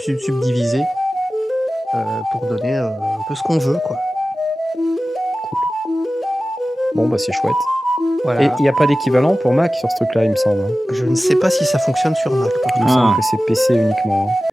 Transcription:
0.04 A4
0.22 G4
0.42 B4
0.60 D5
0.78 F#5
0.95 G5
1.14 F#5
1.32 A4
1.50 C5
1.68 E5
1.86 G5
2.05 A5
2.23 G5
2.40 B4
2.61 D#5
2.80 E5
3.00 G5
3.18 A5
3.38 G5
3.56 B4
3.75 D#5
3.95 F#5
4.14 G5
4.36 D#5
4.57 E5
4.76 E4
4.97 B4
5.16 F#5
5.34 A5
5.53 B5
5.71 A5
5.87 E4
6.05 B4
6.23 G5
6.41 A5
6.59 B4
6.76 C5
6.93 D#4
7.13 B4
7.31 G5
7.48 B5
7.65 C6
7.84 B5
7.99 E4
8.19 B4
8.36 F#5
8.54 A5
8.73 B5
8.91 A5
9.08 G4
9.29 B4
9.48 C5
9.65 E5
9.83 F#5
9.99 E5
10.16 D5
10.33 C5
10.52 B4
10.69 A4
10.86 G4
11.04 E4
11.22 F#4
11.41 C5
11.59 D5
11.76 E5
11.94 F#5
12.11 E5
12.28 G4
12.45 B4
12.64 F#5
12.82 A5
13.02 B5
13.20 A5
13.37 A4
13.57 C5
13.74 D5
13.91 F#5
14.09 G5
14.26 F#5
14.42 E5

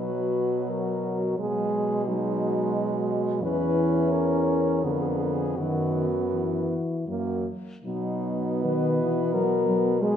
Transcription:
Already playing: B2 F#3 B4
0.70 A#4
1.38 B2 F#3 G#3 G#4
2.06 F#3 G#3 D#4
3.42 E2 E3 C#4 B4
4.11 A#4
4.83 F2 D3 B3 G#4
4.91 A#4
5.00 G#4
5.08 A#4
5.16 G#4
5.23 A#4
5.33 G#4
5.58 F#2 D#3 B3 F#4
6.34 E3
7.08 F#2 F#3 A#3
7.85 B2 F#3 B3 D#4
8.64 D#3 B4
9.00 E3
9.34 F#3 A#4
9.69 F#3
10.00 G#3 G#4

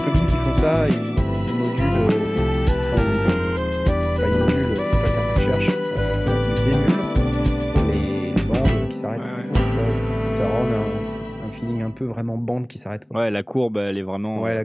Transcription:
Already playing: D3 E3 F#3 B3 C4 D4 E4 F4 F#4 B4 D5 E5 D6
0.14 C2, kick, closed hi-hat
0.28 B1 E4, kick, closed hi-hat
0.44 closed hi-hat
0.56 E3 B3 C4 D4 F#4, kick, closed hi-hat
0.74 A1, closed hi-hat
0.90 snare
1.05 closed hi-hat
1.16 G1 F3 G3 A3 C4 E4 G4 B4 B5, kick, closed hi-hat
1.34 closed hi-hat
1.48 closed hi-hat
1.64 closed hi-hat
1.77 G1 F4, closed hi-hat
1.92 F3 A3 C4 E4 G4, closed hi-hat
2.06 G4 A4 A5, snare
2.24 muted fingered electric bass stroke, closed hi-hat
2.35 C2 F3 A3 C4 E4 G4, closed hi-hat
2.54 closed hi-hat
2.67 B4, kick, closed hi-hat
2.83 closed hi-hat
2.95 G1 F3 G3 C4 E4 G4 A#4, kick, closed hi-hat
3.14 closed hi-hat
3.25 F1 D#3 F3 G#3 C4 D#4 G#4 C5 C6, snare
3.43 closed hi-hat
3.56 D#1 C5, closed hi-hat
3.72 closed hi-hat
3.85 E1 D3 E3 G3 B3 D4 E4 G4 B4 D5 B5, kick, closed hi-hat
4.02 closed hi-hat
4.16 B4, closed hi-hat
4.32 E3 G3 B3 D4 F#4, closed hi-hat
4.41 G4
4.48 snare
4.63 closed hi-hat
4.76 D5, muted fingered electric bass stroke, closed hi-hat
4.93 A1, kick, closed hi-hat
5.05 kick, closed hi-hat
5.22 closed hi-hat
5.36 G1 E3 G3 B3 D4 G4 B4, kick, closed hi-hat
5.53 closed hi-hat
5.68 snare
5.84 closed hi-hat
5.96 G#1 B4, closed hi-hat
6.13 closed hi-hat
6.25 A1 D3 A3 B3 C4 D4 G4 B4 D5 D6, closed hi-hat
6.43 closed hi-hat
6.56 A1, closed hi-hat
6.71 D3 A3 B3 C4 G4, closed hi-hat
6.88 E4, snare
7.03 muted fingered electric bass stroke, closed hi-hat
7.14 B1 D3 A3 B3 C4 D4 G4, kick, closed hi-hat
7.32 closed hi-hat
7.45 kick, closed hi-hat
7.61 closed hi-hat
7.75 D2 D3 A3 B3 C4 G4, kick, snare, closed hi-hat
7.93 closed hi-hat
8.35 G#1, snare
8.53 snare
8.60 D3 A3
8.64 A1 C3 G3 A3 B3 C4 D4 G4 B4 E5 B5, kick, snare
8.69 G4
9.50 D3 A3
9.55 A1 A3 B3 C4 G4 E5 B5, kick, crash
9.60 G4

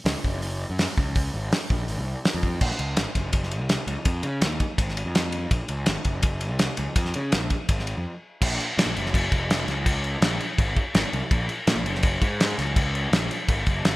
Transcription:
0.05 C#2, snare, open hi-hat
0.24 F#1, kick
0.42 open hi-hat
0.70 F#2
0.79 snare, open hi-hat
0.97 C#2, kick
1.15 kick, open hi-hat
1.34 G#1
1.52 snare, open hi-hat
1.70 A#1, kick
1.88 G#1, open hi-hat
1.98 C2
2.25 snare, open hi-hat
2.34 F2
2.43 kick
2.61 A#1, kick, crash
2.71 snare
2.79 C#2, ride
2.97 G#1, snare, ride
3.15 F#1, kick, ride
3.33 kick, ride
3.43 snare
3.51 ride
3.60 C2
3.69 snare, ride
3.87 C#2, ride
4.05 F2, kick, ride
4.23 C#3, ride
4.41 D#2, snare, ride
4.60 kick, ride
4.78 G#1, kick, ride
4.89 snare
4.97 ride
5.05 F2
5.15 snare, ride
5.32 ride
5.51 A#1, kick, ride
5.68 C#2, ride
5.86 G#1, snare, ride
6.05 F#1, kick, ride
6.23 kick, ride
6.41 ride
6.51 C2
6.59 snare, ride
6.77 C#2, ride
6.96 F2, kick, ride
7.05 snare
7.14 C#3, ride
7.32 A#1, snare, ride
7.50 kick, ride
7.69 G#1, kick, ride
7.79 snare
7.87 ride
7.97 F2
8.42 A#1, kick, crash
8.60 crash
8.78 A#2, snare, crash
8.86 A#1
8.96 F#1, crash
9.05 snare
9.14 kick, crash
9.32 F1, kick, crash
9.50 snare, crash
9.67 C#2, snare, crash
9.86 kick, crash
10.04 crash
10.21 A#1, snare, crash
10.40 crash
10.58 G#1, kick, crash
10.76 kick, crash
10.94 G#1, snare, crash
11.13 C2, crash
11.31 A#1, kick, crash
11.49 crash
11.67 A#2, snare, crash
11.76 A#1
11.84 F#1, crash
11.95 snare
12.03 kick, crash
12.21 G#2, kick, crash
12.40 snare, crash
12.58 C#2, snare, crash
12.76 kick, crash
12.95 crash
13.12 A#1, snare, crash
13.31 crash
13.48 G#1, kick, crash
13.66 F#1, kick, crash
13.85 G#1, snare, crash

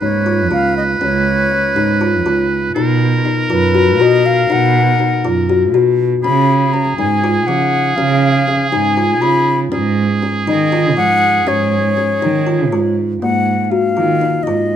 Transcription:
Already playing: B4
0.00 G#2 D#4 C#5
0.26 F4
0.50 C#2 F4 F5
0.77 D#5
1.00 C#2 C#4 C#5
1.51 C#4
1.75 G#2 D#4
2.01 F4
2.25 C#2 F4
2.74 B2 D#4 A#4
3.25 D#4
3.49 F#2 F4 B4
3.75 F#4
3.99 B2 F#4 D#5
4.26 F5
4.49 B2 D#4 F#5
5.00 D#4
5.24 F#2 F4
5.49 F#4
5.73 B2 F#4
6.23 C#3 C#4 G#4 B5
6.73 C#4 A#5
6.98 G#2 D#4 G#5
7.24 F4
7.47 C#3 F3 F#5
7.96 C#3 C#4 F5
8.48 C#4
8.71 G#2 D#4 G#5
8.97 F4
9.21 C#3 F4 B5
9.72 G#2 C#4 G#4
10.23 C#4
10.47 D#3 D#4 D#5
10.72 F4
10.97 G#2 F3 F#5
11.46 G#2 C#4 C#5
11.97 C#4
12.21 D#3 D#4
12.47 F4
12.72 G#2 F4
13.22 G#2 A#3 F#5
13.64 F#5
13.70 F#4 F5
13.97 D#3 F4
14.21 D#4
14.43 G#2 F4 D#5

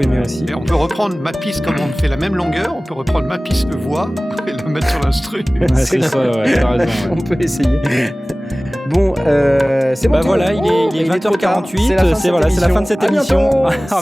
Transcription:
Already playing: D#5
0.01 D#2 D#3 F3 G3 A#3 D#4 F4, kick, closed hi-hat
0.06 G4
0.25 closed hi-hat
0.48 closed hi-hat
0.68 C5, kick, closed hi-hat
0.90 cross-stick, closed hi-hat
1.11 closed hi-hat
1.34 D5, muted fretless electric bass stroke, closed hi-hat
1.55 D2, closed hi-hat
1.78 closed hi-hat
1.99 muted fretless electric bass stroke, kick, closed hi-hat
2.21 D#2, closed hi-hat
2.43 F5
2.64 cross-stick, closed hi-hat
2.86 closed hi-hat
3.07 F3 A#3 D#4 F4 G4 D#5, kick, closed hi-hat
3.50 F2 G#3 A#3 C4 D#4 G4, kick, closed hi-hat
3.72 closed hi-hat
3.95 closed hi-hat
4.17 D#5, closed hi-hat
4.37 cross-stick, closed hi-hat
4.59 closed hi-hat
4.81 F5, muted fretless electric bass stroke, kick, closed hi-hat
5.02 D2, kick, closed hi-hat
5.25 muted fretless electric bass stroke, closed hi-hat
5.47 C2, kick, closed hi-hat
5.68 kick, closed hi-hat
6.12 D#5, cross-stick, closed hi-hat
6.33 closed hi-hat
6.53 A#1 C3 G#3 A#3 C4 D4 F4 F5, kick, closed hi-hat
6.99 closed hi-hat
7.20 closed hi-hat
7.43 closed hi-hat
7.63 D5, kick, closed hi-hat
7.85 cross-stick, closed hi-hat
8.07 closed hi-hat
8.29 muted fretless electric bass stroke, closed hi-hat
8.50 C2, closed hi-hat
8.73 C5, closed hi-hat
8.94 muted fretless electric bass stroke, kick, closed hi-hat
9.16 A#1 A#4, closed hi-hat
9.60 cross-stick, closed hi-hat
9.81 closed hi-hat
10.02 D#2 G3 A#3 D#4 F4, kick, closed hi-hat
10.25 D#5
10.47 closed hi-hat
10.68 cross-stick, closed hi-hat
10.91 closed hi-hat
11.12 closed hi-hat
11.33 cross-stick, closed hi-hat
11.55 closed hi-hat
11.77 G4 A#5, muted fretless electric bass stroke, kick, closed hi-hat
11.98 F2 G#5, kick, closed hi-hat
12.20 G5, muted fretless electric bass stroke, closed hi-hat
12.42 A#1, kick, closed hi-hat
12.64 D#5, kick, closed hi-hat
13.07 D5, cross-stick, closed hi-hat
13.29 F5, kick, cross-stick, closed hi-hat
13.51 D2, closed hi-hat

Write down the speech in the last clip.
aimé Ouais. aussi. Et on peut reprendre ma piste comme on fait la même longueur, on peut reprendre ma piste de voix et la mettre sur l'instru. Ouais, C'est ça, ouais, t'as raison. ouais. On peut essayer. bon, euh, c'est bon. Bah voilà, il est- il est 20h48, C'est la fin de cette voilà, c'est la fin de cette À bientôt. émission. Ah,